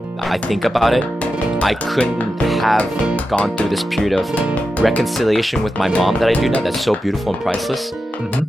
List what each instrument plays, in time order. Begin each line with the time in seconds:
Already playing: nylon-string guitar A#2 A#4
0.04 nylon-string guitar F3
0.43 nylon-string guitar F4, cajon slap, clap
0.63 nylon-string guitar F3
0.82 nylon-string guitar A#2 D3 F3 A#3 D4 A#4, cajon bass, cajon slap
1.02 nylon-string guitar F3 A#3 D4 A#4
1.21 nylon-string guitar F3 A#3 D4 A#4, cajon slap, clap
1.32 nylon-string guitar D3 F3 A#3 D4 A#4
1.37 nylon-string guitar D3 F3 A#3 D4 A#4
1.41 nylon-string guitar A#2 D3 F3 A#3 D4 A#4, cajon bass
1.61 muted nylon-string guitar stroke, cajon bass, cajon slap, clap
1.81 nylon-string guitar F3 A#3 D4 A#4, clap
2.00 nylon-string guitar F3 A#3 D4 A#4, cajon slap, clap
2.21 cajon slap
2.40 nylon-string guitar A#2 D3 F3 A#3 D4 A#4, cajon bass
2.59 nylon-string guitar F3 A#3 D4 A#4
2.79 nylon-string guitar F3 A#3 D4 A#4, cajon slap, clap
2.90 nylon-string guitar D3 F3 A#3 D4 A#4
2.94 nylon-string guitar D3 F3 A#3 D4 A#4
2.99 nylon-string guitar A#2 D3 F3 A#3 D4 A#4, cajon bass
3.19 muted nylon-string guitar stroke, cajon bass, cajon slap, clap
3.38 nylon-string guitar F3 A#3 D4 A#4, clap
3.58 nylon-string guitar F3 A#3 D4 A#4, cajon slap, clap
3.98 muted nylon-string guitar stroke, cajon bass, cajon slap
4.17 nylon-string guitar F3 A#3 D4 A#4
4.28 nylon-string guitar D3 F3 A#3 D4 A#4
4.32 nylon-string guitar D3 F3 A#3 D4 A#4
4.37 nylon-string guitar A#2 D3 F3 A#3 D4 A#4, cajon slap, clap
4.57 nylon-string guitar F3 A#3 D4 A#4, cajon bass
4.76 nylon-string guitar A#2 D3 F3 A#3 D4 A#4, cajon bass, cajon slap, clap
4.96 nylon-string guitar F3 A#3 D4 A#4, clap
5.16 muted nylon-string guitar stroke, cajon slap, clap
5.56 muted nylon-string guitar stroke, cajon bass
5.76 nylon-string guitar F3 A#3 D4 A#4
5.82 nylon-string guitar D3 F3 A#3 D4 A#4
5.87 nylon-string guitar D3 F3 A#3 D4 A#4
5.91 nylon-string guitar D3 F3 A#3 D4 A#4, clap
5.96 nylon-string guitar A#2 D3 F3 A#3 D4 A#4, cajon slap
6.16 nylon-string guitar F3 A#3 D4 A#4, cajon bass
6.35 nylon-string guitar A#2 D3 F3 A#3 D4 A#4, cajon bass, clap
6.55 nylon-string guitar F3 A#3 D4 A#4, clap
6.75 muted nylon-string guitar stroke, cajon slap, clap
7.14 nylon-string guitar A#3 G#4, cajon bass
7.40 nylon-string guitar A#4
7.53 nylon-string guitar B4, cajon slap, clap
7.63 nylon-string guitar D5
7.73 nylon-string guitar D#5, clap
7.92 nylon-string guitar D#4 B4
8.19 nylon-string guitar A#4
8.32 nylon-string guitar D#4 G#4, cajon slap, clap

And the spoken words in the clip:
I think about it. Yeah. I couldn't have gone through this period of reconciliation with my mom that I do now that's so beautiful and priceless. Mm-hmm.